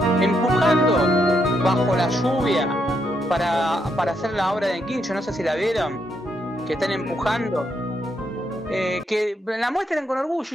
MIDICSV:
0, 0, Header, 1, 9, 480
1, 0, Start_track
1, 0, Key_signature, 6, "major"
1, 0, Tempo, 320684
1, 730, Time_signature, 6, 3, 24, 8
1, 13521, End_track
2, 0, Start_track
2, 0, Title_t, "Piccolo"
2, 0, Program_c, 0, 72
2, 1, Note_on_c, 0, 82, 105
2, 717, Note_on_c, 0, 90, 126
2, 739, Note_off_c, 0, 82, 0
2, 957, Note_off_c, 0, 90, 0
2, 966, Note_on_c, 0, 87, 114
2, 1413, Note_off_c, 0, 87, 0
2, 1439, Note_on_c, 0, 89, 112
2, 2111, Note_off_c, 0, 89, 0
2, 2157, Note_on_c, 0, 87, 118
2, 2403, Note_on_c, 0, 85, 102
2, 2426, Note_off_c, 0, 87, 0
2, 2637, Note_off_c, 0, 85, 0
2, 2646, Note_on_c, 0, 83, 97
2, 2736, Note_off_c, 0, 83, 0
2, 2885, Note_on_c, 0, 82, 93
2, 2975, Note_off_c, 0, 82, 0
2, 3118, Note_on_c, 0, 83, 93
2, 3208, Note_off_c, 0, 83, 0
2, 3355, Note_on_c, 0, 87, 80
2, 3445, Note_off_c, 0, 87, 0
2, 3554, Note_on_c, 0, 85, 97
2, 5675, Note_off_c, 0, 85, 0
2, 13521, End_track
3, 0, Start_track
3, 0, Title_t, "Woodwind section"
3, 0, Program_c, 1, 71
3, 0, Note_on_c, 1, 66, 75
3, 0, Note_on_c, 1, 75, 88
3, 667, Note_off_c, 1, 66, 0
3, 716, Note_off_c, 1, 75, 0
3, 731, Note_on_c, 1, 66, 93
3, 734, Note_on_c, 1, 75, 97
3, 2107, Note_off_c, 1, 66, 0
3, 2158, Note_on_c, 1, 68, 93
3, 3544, Note_off_c, 1, 75, 0
3, 3591, Note_on_c, 1, 70, 61
3, 3594, Note_on_c, 1, 78, 70
3, 3598, Note_off_c, 1, 68, 0
3, 4220, Note_off_c, 1, 70, 0
3, 4269, Note_off_c, 1, 78, 0
3, 4308, Note_on_c, 1, 78, 87
3, 4419, Note_off_c, 1, 78, 0
3, 4546, Note_on_c, 1, 75, 74
3, 4999, Note_off_c, 1, 75, 0
3, 5026, Note_on_c, 1, 77, 67
3, 5512, Note_off_c, 1, 77, 0
3, 5531, Note_on_c, 1, 75, 63
3, 5636, Note_off_c, 1, 75, 0
3, 5767, Note_on_c, 1, 75, 83
3, 5769, Note_on_c, 1, 73, 62
3, 5987, Note_off_c, 1, 73, 0
3, 6003, Note_off_c, 1, 75, 0
3, 6005, Note_on_c, 1, 73, 64
3, 6242, Note_on_c, 1, 68, 66
3, 6349, Note_off_c, 1, 68, 0
3, 6448, Note_off_c, 1, 73, 0
3, 6485, Note_on_c, 1, 70, 59
3, 6928, Note_off_c, 1, 70, 0
3, 6971, Note_on_c, 1, 71, 59
3, 7189, Note_off_c, 1, 71, 0
3, 7191, Note_on_c, 1, 73, 68
3, 7641, Note_off_c, 1, 73, 0
3, 7692, Note_on_c, 1, 71, 60
3, 7925, Note_off_c, 1, 71, 0
3, 7936, Note_on_c, 1, 70, 67
3, 8402, Note_on_c, 1, 68, 54
3, 8408, Note_off_c, 1, 70, 0
3, 8509, Note_off_c, 1, 68, 0
3, 8627, Note_on_c, 1, 66, 62
3, 9080, Note_off_c, 1, 66, 0
3, 9116, Note_on_c, 1, 70, 69
3, 9225, Note_off_c, 1, 70, 0
3, 9361, Note_on_c, 1, 68, 64
3, 9808, Note_off_c, 1, 68, 0
3, 9830, Note_on_c, 1, 66, 56
3, 10059, Note_off_c, 1, 66, 0
3, 10070, Note_on_c, 1, 68, 71
3, 10523, Note_off_c, 1, 68, 0
3, 10560, Note_on_c, 1, 70, 73
3, 10776, Note_on_c, 1, 68, 70
3, 10785, Note_off_c, 1, 70, 0
3, 11236, Note_off_c, 1, 68, 0
3, 11274, Note_on_c, 1, 77, 71
3, 11520, Note_off_c, 1, 77, 0
3, 11526, Note_on_c, 1, 75, 69
3, 12003, Note_on_c, 1, 70, 64
3, 12006, Note_off_c, 1, 75, 0
3, 12112, Note_off_c, 1, 70, 0
3, 12229, Note_on_c, 1, 72, 68
3, 12685, Note_off_c, 1, 72, 0
3, 12710, Note_on_c, 1, 73, 72
3, 12822, Note_off_c, 1, 73, 0
3, 12960, Note_on_c, 1, 75, 76
3, 13412, Note_off_c, 1, 75, 0
3, 13458, Note_on_c, 1, 72, 67
3, 13521, Note_off_c, 1, 72, 0
3, 13521, End_track
4, 0, Start_track
4, 0, Title_t, "Cornet"
4, 0, Program_c, 2, 56
4, 17, Note_on_c, 2, 70, 93
4, 682, Note_off_c, 2, 70, 0
4, 724, Note_on_c, 2, 78, 119
4, 833, Note_off_c, 2, 78, 0
4, 954, Note_on_c, 2, 75, 118
4, 1447, Note_on_c, 2, 77, 115
4, 1470, Note_off_c, 2, 75, 0
4, 2168, Note_on_c, 2, 75, 118
4, 2190, Note_off_c, 2, 77, 0
4, 2378, Note_off_c, 2, 75, 0
4, 2387, Note_on_c, 2, 73, 99
4, 2499, Note_off_c, 2, 73, 0
4, 2626, Note_on_c, 2, 71, 84
4, 2738, Note_off_c, 2, 71, 0
4, 2865, Note_on_c, 2, 70, 92
4, 3116, Note_on_c, 2, 71, 85
4, 3138, Note_off_c, 2, 70, 0
4, 3340, Note_off_c, 2, 71, 0
4, 3349, Note_on_c, 2, 75, 81
4, 3578, Note_off_c, 2, 75, 0
4, 3596, Note_on_c, 2, 73, 94
4, 5696, Note_off_c, 2, 73, 0
4, 6732, Note_on_c, 2, 66, 41
4, 6816, Note_off_c, 2, 66, 0
4, 6969, Note_on_c, 2, 66, 35
4, 7053, Note_off_c, 2, 66, 0
4, 7434, Note_on_c, 2, 66, 40
4, 7521, Note_off_c, 2, 66, 0
4, 7661, Note_on_c, 2, 66, 40
4, 7751, Note_off_c, 2, 66, 0
4, 8150, Note_on_c, 2, 66, 38
4, 8239, Note_off_c, 2, 66, 0
4, 8383, Note_on_c, 2, 66, 42
4, 8473, Note_off_c, 2, 66, 0
4, 8888, Note_on_c, 2, 66, 41
4, 8973, Note_off_c, 2, 66, 0
4, 9122, Note_on_c, 2, 66, 43
4, 9208, Note_off_c, 2, 66, 0
4, 9608, Note_on_c, 2, 63, 47
4, 9693, Note_off_c, 2, 63, 0
4, 9833, Note_on_c, 2, 63, 44
4, 9921, Note_off_c, 2, 63, 0
4, 10337, Note_on_c, 2, 63, 50
4, 10420, Note_off_c, 2, 63, 0
4, 10578, Note_on_c, 2, 63, 48
4, 10661, Note_off_c, 2, 63, 0
4, 11070, Note_on_c, 2, 63, 45
4, 11151, Note_off_c, 2, 63, 0
4, 11315, Note_on_c, 2, 63, 46
4, 11394, Note_off_c, 2, 63, 0
4, 11791, Note_on_c, 2, 63, 46
4, 11872, Note_off_c, 2, 63, 0
4, 12023, Note_on_c, 2, 63, 49
4, 12106, Note_off_c, 2, 63, 0
4, 12503, Note_on_c, 2, 66, 47
4, 12586, Note_off_c, 2, 66, 0
4, 12751, Note_on_c, 2, 66, 43
4, 12832, Note_off_c, 2, 66, 0
4, 13228, Note_on_c, 2, 66, 42
4, 13311, Note_off_c, 2, 66, 0
4, 13462, Note_on_c, 2, 66, 44
4, 13521, Note_off_c, 2, 66, 0
4, 13521, End_track
5, 0, Start_track
5, 0, Title_t, "Euphonium"
5, 0, Program_c, 3, 58
5, 6485, Note_on_c, 3, 61, 51
5, 7862, Note_off_c, 3, 61, 0
5, 7910, Note_on_c, 3, 63, 47
5, 8584, Note_off_c, 3, 63, 0
5, 8640, Note_on_c, 3, 66, 53
5, 9310, Note_off_c, 3, 66, 0
5, 9346, Note_on_c, 3, 63, 52
5, 10094, Note_on_c, 3, 61, 54
5, 10116, Note_off_c, 3, 63, 0
5, 10822, Note_on_c, 3, 59, 54
5, 10845, Note_off_c, 3, 61, 0
5, 12247, Note_off_c, 3, 59, 0
5, 12256, Note_on_c, 3, 57, 57
5, 13521, Note_off_c, 3, 57, 0
5, 13521, End_track
6, 0, Start_track
6, 0, Title_t, "Trombone section"
6, 0, Program_c, 4, 61
6, 3, Note_on_c, 4, 58, 123
6, 675, Note_off_c, 4, 58, 0
6, 701, Note_on_c, 4, 66, 127
6, 815, Note_off_c, 4, 66, 0
6, 950, Note_on_c, 4, 63, 126
6, 1404, Note_off_c, 4, 63, 0
6, 1415, Note_on_c, 4, 65, 127
6, 2119, Note_on_c, 4, 63, 120
6, 2150, Note_off_c, 4, 65, 0
6, 2238, Note_off_c, 4, 63, 0
6, 2403, Note_on_c, 4, 61, 106
6, 2511, Note_off_c, 4, 61, 0
6, 2635, Note_on_c, 4, 59, 101
6, 2847, Note_on_c, 4, 58, 117
6, 2862, Note_off_c, 4, 59, 0
6, 3087, Note_off_c, 4, 58, 0
6, 3135, Note_on_c, 4, 59, 101
6, 3240, Note_off_c, 4, 59, 0
6, 3345, Note_on_c, 4, 63, 95
6, 3457, Note_off_c, 4, 63, 0
6, 3568, Note_on_c, 4, 61, 112
6, 5682, Note_off_c, 4, 61, 0
6, 13521, End_track
7, 0, Start_track
7, 0, Title_t, "French horn section"
7, 0, Program_c, 5, 60
7, 239, Note_on_c, 5, 66, 74
7, 240, Note_on_c, 5, 70, 84
7, 244, Note_on_c, 5, 75, 76
7, 328, Note_off_c, 5, 66, 0
7, 329, Note_off_c, 5, 70, 0
7, 332, Note_off_c, 5, 75, 0
7, 477, Note_on_c, 5, 66, 79
7, 477, Note_on_c, 5, 75, 68
7, 478, Note_on_c, 5, 70, 75
7, 567, Note_off_c, 5, 66, 0
7, 567, Note_off_c, 5, 70, 0
7, 567, Note_off_c, 5, 75, 0
7, 963, Note_on_c, 5, 75, 76
7, 964, Note_on_c, 5, 66, 79
7, 968, Note_on_c, 5, 71, 74
7, 1051, Note_off_c, 5, 75, 0
7, 1052, Note_off_c, 5, 66, 0
7, 1054, Note_off_c, 5, 71, 0
7, 1198, Note_on_c, 5, 71, 78
7, 1201, Note_on_c, 5, 75, 78
7, 1204, Note_on_c, 5, 66, 80
7, 1287, Note_off_c, 5, 71, 0
7, 1289, Note_off_c, 5, 75, 0
7, 1291, Note_off_c, 5, 66, 0
7, 1674, Note_on_c, 5, 71, 81
7, 1676, Note_on_c, 5, 66, 72
7, 1678, Note_on_c, 5, 75, 78
7, 1764, Note_off_c, 5, 66, 0
7, 1764, Note_off_c, 5, 71, 0
7, 1766, Note_off_c, 5, 75, 0
7, 1903, Note_on_c, 5, 75, 83
7, 1908, Note_on_c, 5, 71, 84
7, 1909, Note_on_c, 5, 66, 77
7, 1994, Note_off_c, 5, 75, 0
7, 1999, Note_off_c, 5, 66, 0
7, 1999, Note_off_c, 5, 71, 0
7, 2398, Note_on_c, 5, 68, 73
7, 2404, Note_on_c, 5, 71, 70
7, 2407, Note_on_c, 5, 75, 75
7, 2486, Note_off_c, 5, 68, 0
7, 2490, Note_off_c, 5, 71, 0
7, 2493, Note_off_c, 5, 75, 0
7, 2630, Note_on_c, 5, 71, 74
7, 2631, Note_on_c, 5, 75, 81
7, 2632, Note_on_c, 5, 68, 73
7, 2719, Note_off_c, 5, 71, 0
7, 2720, Note_off_c, 5, 75, 0
7, 2721, Note_off_c, 5, 68, 0
7, 3104, Note_on_c, 5, 68, 68
7, 3107, Note_on_c, 5, 75, 68
7, 3111, Note_on_c, 5, 71, 59
7, 3195, Note_off_c, 5, 68, 0
7, 3197, Note_off_c, 5, 75, 0
7, 3200, Note_off_c, 5, 71, 0
7, 3367, Note_on_c, 5, 68, 69
7, 3369, Note_on_c, 5, 75, 59
7, 3373, Note_on_c, 5, 71, 62
7, 3452, Note_off_c, 5, 68, 0
7, 3454, Note_off_c, 5, 75, 0
7, 3457, Note_off_c, 5, 71, 0
7, 3853, Note_on_c, 5, 70, 59
7, 3856, Note_off_c, 5, 70, 0
7, 3856, Note_on_c, 5, 70, 64
7, 3859, Note_on_c, 5, 66, 58
7, 3939, Note_off_c, 5, 70, 0
7, 3941, Note_off_c, 5, 66, 0
7, 4086, Note_on_c, 5, 66, 63
7, 4088, Note_on_c, 5, 70, 60
7, 4092, Note_off_c, 5, 70, 0
7, 4092, Note_on_c, 5, 70, 60
7, 4171, Note_off_c, 5, 66, 0
7, 4175, Note_off_c, 5, 70, 0
7, 4567, Note_on_c, 5, 66, 61
7, 4568, Note_on_c, 5, 70, 58
7, 4570, Note_off_c, 5, 70, 0
7, 4570, Note_on_c, 5, 70, 58
7, 4652, Note_off_c, 5, 66, 0
7, 4654, Note_off_c, 5, 70, 0
7, 4800, Note_on_c, 5, 70, 59
7, 4806, Note_on_c, 5, 66, 52
7, 4810, Note_off_c, 5, 70, 0
7, 4810, Note_on_c, 5, 70, 55
7, 4891, Note_off_c, 5, 66, 0
7, 4894, Note_off_c, 5, 70, 0
7, 5275, Note_on_c, 5, 65, 55
7, 5277, Note_on_c, 5, 68, 58
7, 5278, Note_on_c, 5, 73, 61
7, 5362, Note_off_c, 5, 65, 0
7, 5363, Note_off_c, 5, 68, 0
7, 5364, Note_off_c, 5, 73, 0
7, 5515, Note_on_c, 5, 65, 62
7, 5521, Note_on_c, 5, 73, 55
7, 5523, Note_on_c, 5, 68, 58
7, 5602, Note_off_c, 5, 65, 0
7, 5607, Note_off_c, 5, 73, 0
7, 5608, Note_off_c, 5, 68, 0
7, 5998, Note_on_c, 5, 68, 52
7, 6010, Note_on_c, 5, 73, 50
7, 6011, Note_on_c, 5, 65, 57
7, 6085, Note_off_c, 5, 68, 0
7, 6094, Note_off_c, 5, 73, 0
7, 6095, Note_off_c, 5, 65, 0
7, 6249, Note_on_c, 5, 73, 53
7, 6253, Note_on_c, 5, 65, 52
7, 6256, Note_on_c, 5, 68, 55
7, 6333, Note_off_c, 5, 73, 0
7, 6336, Note_off_c, 5, 65, 0
7, 6338, Note_off_c, 5, 68, 0
7, 6722, Note_on_c, 5, 54, 42
7, 6724, Note_on_c, 5, 49, 40
7, 6726, Note_on_c, 5, 58, 36
7, 6808, Note_off_c, 5, 54, 0
7, 6809, Note_off_c, 5, 49, 0
7, 6810, Note_off_c, 5, 58, 0
7, 6959, Note_on_c, 5, 54, 42
7, 6961, Note_on_c, 5, 58, 44
7, 6962, Note_on_c, 5, 49, 37
7, 7045, Note_off_c, 5, 54, 0
7, 7047, Note_off_c, 5, 49, 0
7, 7047, Note_off_c, 5, 58, 0
7, 7453, Note_on_c, 5, 49, 40
7, 7458, Note_on_c, 5, 54, 41
7, 7458, Note_on_c, 5, 58, 39
7, 7537, Note_off_c, 5, 49, 0
7, 7540, Note_off_c, 5, 54, 0
7, 7540, Note_off_c, 5, 58, 0
7, 7686, Note_on_c, 5, 54, 39
7, 7692, Note_on_c, 5, 58, 38
7, 7693, Note_on_c, 5, 49, 36
7, 7770, Note_off_c, 5, 54, 0
7, 7776, Note_off_c, 5, 49, 0
7, 7776, Note_off_c, 5, 58, 0
7, 8156, Note_on_c, 5, 51, 39
7, 8160, Note_on_c, 5, 58, 43
7, 8162, Note_on_c, 5, 54, 39
7, 8243, Note_off_c, 5, 51, 0
7, 8246, Note_off_c, 5, 58, 0
7, 8248, Note_off_c, 5, 54, 0
7, 8389, Note_on_c, 5, 54, 43
7, 8393, Note_on_c, 5, 58, 42
7, 8396, Note_on_c, 5, 51, 42
7, 8477, Note_off_c, 5, 54, 0
7, 8481, Note_off_c, 5, 58, 0
7, 8483, Note_off_c, 5, 51, 0
7, 8865, Note_on_c, 5, 51, 39
7, 8867, Note_on_c, 5, 54, 43
7, 8873, Note_on_c, 5, 58, 42
7, 8955, Note_off_c, 5, 51, 0
7, 8956, Note_off_c, 5, 54, 0
7, 8961, Note_off_c, 5, 58, 0
7, 9111, Note_on_c, 5, 54, 42
7, 9117, Note_on_c, 5, 51, 39
7, 9118, Note_on_c, 5, 58, 38
7, 9199, Note_off_c, 5, 54, 0
7, 9204, Note_off_c, 5, 51, 0
7, 9205, Note_off_c, 5, 58, 0
7, 9601, Note_on_c, 5, 59, 45
7, 9607, Note_on_c, 5, 56, 39
7, 9608, Note_on_c, 5, 51, 44
7, 9687, Note_off_c, 5, 59, 0
7, 9692, Note_off_c, 5, 56, 0
7, 9693, Note_off_c, 5, 51, 0
7, 9839, Note_on_c, 5, 51, 47
7, 9841, Note_on_c, 5, 59, 48
7, 9846, Note_on_c, 5, 56, 43
7, 9926, Note_off_c, 5, 51, 0
7, 9927, Note_off_c, 5, 59, 0
7, 9931, Note_off_c, 5, 56, 0
7, 10309, Note_on_c, 5, 59, 42
7, 10311, Note_on_c, 5, 51, 47
7, 10311, Note_on_c, 5, 56, 47
7, 10399, Note_off_c, 5, 59, 0
7, 10400, Note_off_c, 5, 56, 0
7, 10401, Note_off_c, 5, 51, 0
7, 10562, Note_on_c, 5, 56, 46
7, 10564, Note_on_c, 5, 51, 42
7, 10564, Note_on_c, 5, 59, 46
7, 10648, Note_off_c, 5, 56, 0
7, 10650, Note_off_c, 5, 51, 0
7, 10650, Note_off_c, 5, 59, 0
7, 11039, Note_on_c, 5, 59, 42
7, 11046, Note_on_c, 5, 56, 42
7, 11048, Note_on_c, 5, 51, 47
7, 11126, Note_off_c, 5, 59, 0
7, 11132, Note_off_c, 5, 56, 0
7, 11133, Note_off_c, 5, 51, 0
7, 11292, Note_on_c, 5, 51, 52
7, 11296, Note_on_c, 5, 56, 51
7, 11296, Note_on_c, 5, 59, 51
7, 11377, Note_off_c, 5, 51, 0
7, 11380, Note_off_c, 5, 56, 0
7, 11380, Note_off_c, 5, 59, 0
7, 11766, Note_on_c, 5, 51, 48
7, 11769, Note_on_c, 5, 59, 47
7, 11770, Note_on_c, 5, 56, 51
7, 11853, Note_off_c, 5, 51, 0
7, 11855, Note_off_c, 5, 59, 0
7, 11856, Note_off_c, 5, 56, 0
7, 12023, Note_on_c, 5, 51, 43
7, 12028, Note_on_c, 5, 56, 47
7, 12028, Note_on_c, 5, 59, 50
7, 12106, Note_off_c, 5, 51, 0
7, 12109, Note_off_c, 5, 56, 0
7, 12110, Note_off_c, 5, 59, 0
7, 12490, Note_on_c, 5, 51, 47
7, 12495, Note_on_c, 5, 54, 49
7, 12499, Note_on_c, 5, 57, 46
7, 12576, Note_off_c, 5, 51, 0
7, 12580, Note_off_c, 5, 54, 0
7, 12583, Note_off_c, 5, 57, 0
7, 12736, Note_on_c, 5, 57, 53
7, 12739, Note_on_c, 5, 54, 52
7, 12742, Note_on_c, 5, 51, 48
7, 12821, Note_off_c, 5, 57, 0
7, 12823, Note_off_c, 5, 54, 0
7, 12825, Note_off_c, 5, 51, 0
7, 13213, Note_on_c, 5, 54, 46
7, 13213, Note_on_c, 5, 57, 46
7, 13214, Note_on_c, 5, 51, 48
7, 13298, Note_off_c, 5, 54, 0
7, 13299, Note_off_c, 5, 57, 0
7, 13300, Note_off_c, 5, 51, 0
7, 13463, Note_on_c, 5, 54, 44
7, 13463, Note_on_c, 5, 57, 42
7, 13465, Note_on_c, 5, 51, 44
7, 13521, Note_off_c, 5, 51, 0
7, 13521, Note_off_c, 5, 54, 0
7, 13521, Note_off_c, 5, 57, 0
7, 13521, End_track
8, 0, Start_track
8, 0, Title_t, "Tuba"
8, 0, Program_c, 6, 58
8, 15, Note_on_c, 6, 42, 109
8, 611, Note_off_c, 6, 42, 0
8, 735, Note_on_c, 6, 35, 91
8, 1331, Note_off_c, 6, 35, 0
8, 1450, Note_on_c, 6, 42, 98
8, 2047, Note_off_c, 6, 42, 0
8, 2167, Note_on_c, 6, 35, 109
8, 2765, Note_off_c, 6, 35, 0
8, 2871, Note_on_c, 6, 35, 97
8, 3409, Note_off_c, 6, 35, 0
8, 3591, Note_on_c, 6, 37, 83
8, 4195, Note_off_c, 6, 37, 0
8, 4327, Note_on_c, 6, 37, 80
8, 4923, Note_off_c, 6, 37, 0
8, 5054, Note_on_c, 6, 37, 71
8, 5646, Note_off_c, 6, 37, 0
8, 5770, Note_on_c, 6, 32, 70
8, 6364, Note_off_c, 6, 32, 0
8, 6488, Note_on_c, 6, 42, 52
8, 7083, Note_off_c, 6, 42, 0
8, 7206, Note_on_c, 6, 37, 50
8, 7802, Note_off_c, 6, 37, 0
8, 7926, Note_on_c, 6, 39, 50
8, 8523, Note_off_c, 6, 39, 0
8, 8647, Note_on_c, 6, 34, 58
8, 9244, Note_off_c, 6, 34, 0
8, 9372, Note_on_c, 6, 35, 57
8, 9967, Note_off_c, 6, 35, 0
8, 10103, Note_on_c, 6, 35, 59
8, 10694, Note_off_c, 6, 35, 0
8, 10828, Note_on_c, 6, 35, 61
8, 11417, Note_off_c, 6, 35, 0
8, 11545, Note_on_c, 6, 35, 66
8, 12136, Note_off_c, 6, 35, 0
8, 12263, Note_on_c, 6, 36, 61
8, 12856, Note_off_c, 6, 36, 0
8, 12990, Note_on_c, 6, 36, 63
8, 13521, Note_off_c, 6, 36, 0
8, 13521, End_track
9, 0, Start_track
9, 0, Title_t, "Drums"
9, 1, Note_on_c, 9, 35, 79
9, 1, Note_on_c, 9, 38, 80
9, 150, Note_off_c, 9, 35, 0
9, 150, Note_off_c, 9, 38, 0
9, 248, Note_on_c, 9, 38, 53
9, 397, Note_off_c, 9, 38, 0
9, 483, Note_on_c, 9, 38, 58
9, 633, Note_off_c, 9, 38, 0
9, 737, Note_on_c, 9, 35, 88
9, 737, Note_on_c, 9, 38, 87
9, 737, Note_on_c, 9, 49, 38
9, 887, Note_off_c, 9, 35, 0
9, 887, Note_off_c, 9, 38, 0
9, 887, Note_off_c, 9, 49, 0
9, 1443, Note_on_c, 9, 35, 87
9, 1443, Note_on_c, 9, 38, 84
9, 1593, Note_off_c, 9, 35, 0
9, 1593, Note_off_c, 9, 38, 0
9, 1921, Note_on_c, 9, 38, 60
9, 2070, Note_off_c, 9, 38, 0
9, 2165, Note_on_c, 9, 35, 88
9, 2165, Note_on_c, 9, 38, 84
9, 2314, Note_off_c, 9, 35, 0
9, 2314, Note_off_c, 9, 38, 0
9, 2639, Note_on_c, 9, 38, 51
9, 2789, Note_off_c, 9, 38, 0
9, 2875, Note_on_c, 9, 35, 80
9, 2875, Note_on_c, 9, 38, 75
9, 3024, Note_off_c, 9, 35, 0
9, 3024, Note_off_c, 9, 38, 0
9, 3106, Note_on_c, 9, 38, 50
9, 3256, Note_off_c, 9, 38, 0
9, 3342, Note_on_c, 9, 38, 51
9, 3492, Note_off_c, 9, 38, 0
9, 3589, Note_on_c, 9, 35, 84
9, 3589, Note_on_c, 9, 38, 81
9, 3739, Note_off_c, 9, 35, 0
9, 3739, Note_off_c, 9, 38, 0
9, 4308, Note_on_c, 9, 35, 77
9, 4308, Note_on_c, 9, 38, 74
9, 4457, Note_off_c, 9, 35, 0
9, 4457, Note_off_c, 9, 38, 0
9, 4798, Note_on_c, 9, 38, 53
9, 4948, Note_off_c, 9, 38, 0
9, 5032, Note_on_c, 9, 35, 94
9, 5032, Note_on_c, 9, 38, 66
9, 5182, Note_off_c, 9, 35, 0
9, 5182, Note_off_c, 9, 38, 0
9, 5761, Note_on_c, 9, 35, 83
9, 5761, Note_on_c, 9, 38, 67
9, 5911, Note_off_c, 9, 35, 0
9, 5911, Note_off_c, 9, 38, 0
9, 6481, Note_on_c, 9, 35, 62
9, 6631, Note_off_c, 9, 35, 0
9, 6964, Note_on_c, 9, 38, 27
9, 7114, Note_off_c, 9, 38, 0
9, 7202, Note_on_c, 9, 35, 53
9, 7352, Note_off_c, 9, 35, 0
9, 7674, Note_on_c, 9, 38, 30
9, 7823, Note_off_c, 9, 38, 0
9, 7923, Note_on_c, 9, 35, 72
9, 8073, Note_off_c, 9, 35, 0
9, 8396, Note_on_c, 9, 38, 28
9, 8546, Note_off_c, 9, 38, 0
9, 8646, Note_on_c, 9, 35, 59
9, 8795, Note_off_c, 9, 35, 0
9, 9119, Note_on_c, 9, 38, 30
9, 9269, Note_off_c, 9, 38, 0
9, 9363, Note_on_c, 9, 35, 62
9, 9512, Note_off_c, 9, 35, 0
9, 9845, Note_on_c, 9, 38, 32
9, 9995, Note_off_c, 9, 38, 0
9, 10086, Note_on_c, 9, 35, 63
9, 10236, Note_off_c, 9, 35, 0
9, 10563, Note_on_c, 9, 38, 31
9, 10713, Note_off_c, 9, 38, 0
9, 10809, Note_on_c, 9, 35, 70
9, 10959, Note_off_c, 9, 35, 0
9, 11286, Note_on_c, 9, 38, 30
9, 11436, Note_off_c, 9, 38, 0
9, 11527, Note_on_c, 9, 35, 58
9, 11676, Note_off_c, 9, 35, 0
9, 12019, Note_on_c, 9, 38, 33
9, 12169, Note_off_c, 9, 38, 0
9, 12249, Note_on_c, 9, 35, 73
9, 12399, Note_off_c, 9, 35, 0
9, 12733, Note_on_c, 9, 38, 29
9, 12883, Note_off_c, 9, 38, 0
9, 12966, Note_on_c, 9, 35, 60
9, 13116, Note_off_c, 9, 35, 0
9, 13454, Note_on_c, 9, 38, 34
9, 13521, Note_off_c, 9, 38, 0
9, 13521, End_track
0, 0, End_of_file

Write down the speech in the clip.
empujando bajo la lluvia para, para hacer la obra de Quincho, no sé si la vieron, que están empujando, eh, que la muestran con orgullo.